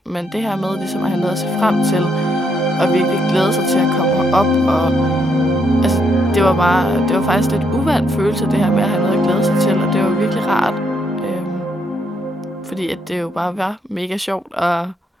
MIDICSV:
0, 0, Header, 1, 3, 480
1, 0, Start_track
1, 0, Key_signature, -4, "minor"
1, 0, Tempo, 956938
1, 50, Time_signature, 4, 2, 24, 8
1, 2929, Tempo, 967742
1, 6818, End_track
2, 0, Start_track
2, 0, Title_t, "Violin section"
2, 0, Program_c, 0, 48
2, 64, Note_on_c, 0, 91, 61
2, 68, Note_on_c, 0, 79, 65
2, 3916, Note_off_c, 0, 91, 0
2, 3918, Note_off_c, 0, 79, 0
2, 6818, End_track
3, 0, Start_track
3, 0, Title_t, "Analog synth pad"
3, 0, Program_c, 1, 89
3, 56, Note_on_c, 1, 51, 78
3, 103, Note_on_c, 1, 60, 60
3, 194, Note_on_c, 1, 56, 69
3, 333, Note_on_c, 1, 65, 74
3, 571, Note_on_c, 1, 72, 67
3, 1968, Note_on_c, 1, 41, 65
3, 1970, Note_off_c, 1, 56, 0
3, 2185, Note_on_c, 1, 58, 68
3, 2666, Note_on_c, 1, 68, 60
3, 2736, Note_off_c, 1, 65, 0
3, 3892, Note_off_c, 1, 51, 0
3, 3893, Note_off_c, 1, 72, 0
3, 3895, Note_off_c, 1, 58, 0
3, 3896, Note_off_c, 1, 68, 0
3, 3897, Note_off_c, 1, 41, 0
3, 3898, Note_on_c, 1, 51, 67
3, 3901, Note_off_c, 1, 60, 0
3, 3966, Note_on_c, 1, 56, 68
3, 4045, Note_on_c, 1, 60, 65
3, 4123, Note_on_c, 1, 65, 62
3, 4187, Note_on_c, 1, 72, 63
3, 6012, Note_off_c, 1, 51, 0
3, 6079, Note_off_c, 1, 56, 0
3, 6158, Note_off_c, 1, 60, 0
3, 6178, Note_off_c, 1, 72, 0
3, 6182, Note_off_c, 1, 65, 0
3, 6818, End_track
0, 0, End_of_file